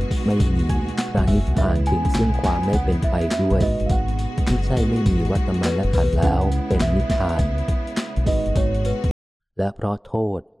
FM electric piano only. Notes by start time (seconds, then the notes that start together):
Already playing: G#3 D#4 F#4 B4
0.70 G#5
0.98 F#5
1.28 E5
1.56 G#3 C#4 D#4 B4
1.64 E4
3.60 G#3 D#4 F#4 B4
6.22 G#3 C#4 E4 B4
8.26 G#3 D#4 F#4 B4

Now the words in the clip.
ไม่มีพระนิพพานถึงซึ่งความไม่เป็นไปด้วยมิใช่ไม่มีวัตมานขันแล้วเป็นนิพพานและเพราะโทษ